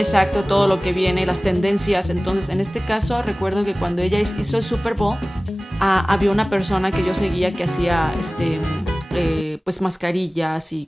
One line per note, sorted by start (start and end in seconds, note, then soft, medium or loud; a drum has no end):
0.00 0.48 C#3 medium
0.00 0.48 G#4 loud
0.00 0.41 C#5 loud
0.07 0.28 E2 medium
0.07 0.16 E3 medium
0.07 closed hi-hat medium
0.07 shekere medium
0.20 0.30 B3 soft
0.20 0.31 C#4 medium
0.20 0.32 G#4 medium
0.20 muted clean electric guitar stroke medium
0.20 snare soft
0.20 closed hi-hat soft
0.20 low conga medium
0.31 0.47 E3 medium
0.31 0.47 G#3 medium
0.31 0.47 B3 medium
0.31 0.47 C#4 medium
0.31 0.48 G#4 medium
0.31 kick medium
0.31 snare medium
0.31 closed hi-hat soft
0.31 shekere soft
0.44 0.79 A2 medium
0.44 0.66 C#3 medium
0.44 0.80 F#4 medium
0.44 0.81 A4 medium
0.44 kick medium
0.44 closed hi-hat soft
0.44 high conga medium
0.56 0.72 C#3 medium
0.56 snare soft
0.56 closed hi-hat medium
0.56 shekere medium
0.69 0.81 B3 soft
0.69 0.81 C#4 soft
0.69 0.81 G#4 medium
0.69 high conga medium
0.80 0.92 C#2 medium
0.80 0.86 B2 medium
0.80 0.97 E3 medium
0.80 0.97 B3 medium
0.80 0.97 C#4 medium
0.80 0.87 G#4 medium
0.80 0.97 G#4 medium
0.80 0.87 B4 loud
0.80 kick medium
0.80 closed hi-hat soft
0.80 shekere soft
0.93 1.63 G#2 medium
0.93 1.64 E4 medium
0.93 1.64 G#4 medium
1.05 1.37 C#2 loud
1.05 1.20 E3 medium
1.05 kick loud
1.05 closed hi-hat medium
1.05 low conga medium
1.05 shekere medium
1.19 1.30 B3 soft
1.19 1.30 C#4 soft
1.19 1.30 G#4 medium
1.19 snare soft
1.19 closed hi-hat soft
1.30 1.46 E3 medium
1.30 1.46 B3 medium
1.30 1.46 C#4 medium
1.30 1.46 G#4 medium
1.30 snare medium
1.30 closed hi-hat medium
1.30 high conga loud
1.30 shekere soft
1.44 1.53 F#2 medium
1.44 kick medium
1.44 snare soft
1.44 closed hi-hat soft
1.44 high conga medium
1.44 low conga medium
1.55 1.70 G#3 medium
1.55 closed hi-hat medium
1.55 shekere medium
1.67 1.78 B3 soft
1.67 1.79 C#4 medium
1.67 1.79 G#4 medium
1.67 muted fingered electric bass stroke soft
1.67 closed hi-hat soft
1.79 1.90 G#1 medium
1.79 1.95 E3 medium
1.79 1.95 B3 medium
1.79 1.95 C#4 medium
1.79 1.95 G#4 medium
1.79 snare soft
1.79 open hi-hat medium
1.79 high conga medium
1.79 shekere soft
2.03 2.24 E2 medium
2.03 2.12 E3 medium
2.03 closed hi-hat medium
2.03 shekere medium
2.16 2.24 F#3 medium
2.16 2.27 B3 soft
2.16 2.28 C#4 soft
2.16 2.28 G#4 medium
2.16 closed hi-hat soft
2.16 low conga medium
2.28 2.43 E3 medium
2.28 2.43 G#3 medium
2.28 2.43 B3 medium
2.28 2.44 C#4 medium
2.28 2.44 G#4 medium
2.28 kick medium
2.28 snare medium
2.28 closed hi-hat medium
2.28 shekere soft
2.42 2.62 C#3 medium
2.42 kick medium
2.42 closed hi-hat soft
2.42 high conga medium
2.52 2.68 C#3 medium
2.52 closed hi-hat medium
2.52 shekere medium
2.65 2.77 C#4 medium
2.65 2.77 G#4 medium
2.65 muted clean electric guitar stroke soft
2.65 high conga medium
2.77 2.88 C#2 medium
2.77 2.93 E3 medium
2.77 2.93 B3 medium
2.77 2.93 C#4 medium
2.77 2.93 G#4 medium
2.77 open hi-hat medium
2.77 shekere soft
2.92 snare soft
2.92 closed hi-hat soft
3.02 3.33 C#2 loud
3.02 3.17 E3 medium
3.02 kick medium
3.02 snare soft
3.02 closed hi-hat medium
3.02 low conga medium
3.02 shekere medium
3.15 3.25 B3 soft
3.15 3.25 C#4 medium
3.15 3.25 G#4 medium
3.15 closed hi-hat soft
3.25 3.41 E3 medium
3.25 3.41 B3 medium
3.25 3.42 C#4 medium
3.25 3.42 G#4 medium
3.25 snare medium
3.25 closed hi-hat medium
3.25 high conga medium
3.25 shekere soft
3.40 3.49 F#2 medium
3.40 closed hi-hat soft
3.51 3.66 G#3 medium
3.51 closed hi-hat medium
3.51 shekere loud
3.63 3.74 B3 medium
3.63 3.74 C#4 medium
3.63 muted fingered electric bass stroke soft
3.63 muted clean electric guitar stroke medium
3.63 snare soft
3.75 3.86 G#1 loud
3.75 3.90 E3 medium
3.75 3.90 B3 medium
3.75 3.91 C#4 medium
3.75 3.91 G#4 medium
3.75 open hi-hat medium
3.75 high conga medium
3.75 shekere soft
3.89 closed hi-hat soft
3.99 4.20 E2 medium
3.99 4.08 E3 medium
3.99 closed hi-hat medium
3.99 shekere medium
4.12 4.20 F#3 medium
4.12 4.22 B3 soft
4.12 4.23 C#4 medium
4.12 4.23 G#4 medium
4.12 closed hi-hat soft
4.12 low conga medium
4.24 4.39 E3 medium
4.24 4.39 G#3 medium
4.24 4.39 B3 medium
4.24 4.39 C#4 medium
4.24 4.39 G#4 medium
4.24 kick medium
4.24 snare medium
4.24 closed hi-hat medium
4.24 shekere soft
4.37 4.57 C#3 medium
4.37 kick medium
4.37 snare soft
4.37 closed hi-hat soft
4.37 high conga medium
4.47 4.63 C#3 medium
4.47 snare soft
4.47 closed hi-hat medium
4.47 shekere medium
4.62 4.72 B3 soft
4.62 4.72 C#4 medium
4.62 4.72 G#4 medium
4.62 high conga medium
4.72 4.84 C#2 loud
4.72 4.88 E3 medium
4.72 4.88 B3 medium
4.72 4.88 C#4 medium
4.72 4.89 G#4 medium
4.72 kick medium
4.72 closed hi-hat soft
4.72 high conga medium
4.72 shekere soft
4.97 5.29 C#2 medium
4.97 5.13 E3 medium
4.97 kick medium
4.97 closed hi-hat medium
4.97 low conga medium
4.97 shekere medium
5.10 5.21 B3 soft
5.10 5.20 C#4 medium
5.10 5.21 G#4 medium
5.10 closed hi-hat soft
5.21 5.37 E3 medium
5.21 5.37 B3 medium
5.21 5.37 C#4 medium
5.21 5.37 G#4 medium
5.21 snare medium
5.21 closed hi-hat soft
5.21 high conga loud
5.21 shekere soft
5.35 5.44 F#2 medium
5.35 kick medium
5.35 snare soft
5.35 closed hi-hat soft
5.35 low conga medium
5.45 5.62 G#3 medium
5.45 closed hi-hat medium
5.45 shekere medium
5.59 5.71 B3 medium
5.59 5.70 C#4 medium
5.59 5.70 G#4 medium
5.59 muted fingered electric bass stroke soft
5.59 snare soft
5.59 closed hi-hat soft
5.69 5.82 G#1 medium
5.69 5.86 E3 medium
5.69 5.86 C#4 medium
5.69 5.86 G#4 medium
5.69 open hi-hat medium
5.69 high conga medium
5.69 shekere soft
5.85 snare soft
5.95 6.15 E2 medium
5.95 6.04 E3 medium
5.95 closed hi-hat medium
5.95 high conga medium
5.95 shekere medium
6.08 6.15 F#3 medium
6.08 6.19 B3 soft
6.08 6.19 C#4 medium
6.08 6.19 G#4 medium
6.08 closed hi-hat soft
6.08 low conga medium
6.19 6.35 E3 medium
6.19 6.34 G#3 medium
6.19 6.35 B3 medium
6.19 6.35 C#4 medium
6.19 6.35 G#4 medium
6.19 kick medium
6.19 snare medium
6.19 closed hi-hat medium
6.19 shekere soft
6.33 6.53 C#3 medium
6.33 kick medium
6.33 snare soft
6.33 closed hi-hat soft
6.33 high conga medium
6.43 6.59 C#3 medium
6.43 closed hi-hat medium
6.43 shekere medium
6.57 6.67 B3 soft
6.57 6.67 C#4 soft
6.57 6.68 G#4 medium
6.57 high conga medium
6.68 6.79 C#2 medium
6.68 6.83 E3 medium
6.68 6.83 B3 medium
6.68 6.84 C#4 medium
6.68 6.84 G#4 medium
6.68 open hi-hat medium
6.68 high conga medium
6.68 shekere soft
6.82 closed hi-hat soft
6.92 7.03 C#2 loud
6.92 7.38 E2 loud
6.92 7.05 E3 medium
6.92 7.08 E3 medium
6.92 7.06 B3 medium
6.92 7.06 C#4 medium
6.92 7.38 C#4 medium
6.92 7.38 E4 loud
6.92 7.05 G#4 medium
6.92 kick loud
6.92 ride bell medium
6.92 low conga medium
6.92 shekere medium
7.06 7.15 B3 soft
7.06 7.16 C#4 medium
7.06 7.16 G#4 medium
7.16 7.37 C#2 medium
7.16 7.32 E3 medium
7.16 7.32 B3 medium
7.16 7.32 C#4 medium
7.16 7.32 G#4 medium
7.16 snare medium
7.16 ride bell medium
7.16 high conga loud
7.16 shekere soft
7.30 kick medium
7.30 snare medium
7.30 ride bell medium
7.30 low conga medium
7.41 7.56 G#3 medium
7.41 ride bell medium
7.41 shekere medium
7.54 7.65 B3 soft
7.54 7.66 C#4 medium
7.54 7.66 G#4 medium
7.54 snare medium
7.65 8.26 F#2 medium
7.65 7.86 C#3 medium
7.65 7.81 E3 medium
7.65 7.81 B3 medium
7.65 8.28 C#4 medium
7.65 7.82 C#4 medium
7.65 8.24 F#4 medium
7.65 7.82 G#4 medium
7.65 open hi-hat medium
7.65 high conga medium
7.65 shekere soft
7.79 kick medium
7.79 ride bell medium
7.89 8.10 G#1 medium
7.89 7.97 E3 medium
7.89 ride bell medium
7.89 high conga medium
7.89 shekere medium
8.03 8.10 C#3 medium
8.03 8.14 B3 soft
8.03 8.15 G#4 soft
8.03 muted clean electric guitar stroke soft
8.03 low conga medium
8.14 8.30 E3 medium
8.14 8.29 G#3 medium
8.14 8.30 B3 medium
8.14 8.30 C#4 medium
8.14 8.31 G#4 medium
8.14 kick medium
8.14 snare medium
8.14 ride bell soft
8.14 shekere soft
8.25 8.61 G#2 medium
8.25 8.62 E4 medium
8.25 8.63 G#4 loud
8.25 snare soft
8.25 high conga medium
8.38 8.49 B2 medium
8.38 8.53 C#3 medium
8.38 ride bell medium
8.38 shekere medium
8.51 8.63 B3 soft
8.51 8.63 C#4 soft
8.51 8.63 G#4 medium
8.51 high conga medium
8.62 8.83 F#2 medium
8.62 8.73 G#2 medium
8.62 8.78 E3 medium
8.62 8.79 B3 medium
8.62 8.79 C#4 medium
8.62 8.74 E4 medium
8.62 8.75 G#4 loud
8.62 8.79 G#4 medium
8.62 kick medium
8.62 open hi-hat medium
8.62 high conga medium
8.62 shekere soft
8.76 snare soft
8.86 8.98 C#2 loud
8.86 8.97 B2 loud
8.86 9.02 E3 medium
8.86 8.98 G#4 loud
8.86 8.98 B4 loud
8.86 kick loud
8.86 ride bell medium
8.86 low conga medium
8.86 shekere medium
9.00 9.11 B3 soft
9.00 9.11 C#4 soft
9.00 9.12 G#4 medium
9.11 9.32 C#2 medium
9.11 9.41 G#2 medium
9.11 9.27 E3 medium
9.11 9.27 B3 medium
9.11 9.27 C#4 medium
9.11 9.41 E4 medium
9.11 9.41 G#4 loud
9.11 9.28 G#4 medium
9.11 snare medium
9.11 ride bell medium
9.11 high conga loud
9.11 shekere soft
9.24 kick medium
9.24 snare medium
9.24 high conga medium
9.24 low conga medium
9.35 9.41 G#3 medium
9.35 snare soft
9.35 ride bell medium
9.35 shekere loud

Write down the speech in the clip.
Exacto, todo lo que viene, las tendencias. Entonces, en este caso, recuerdo que cuando ella hiz- hizo el Super Bowl, ah, había una persona que yo seguía que hacía, este, mm, eh, pues, mascarillas y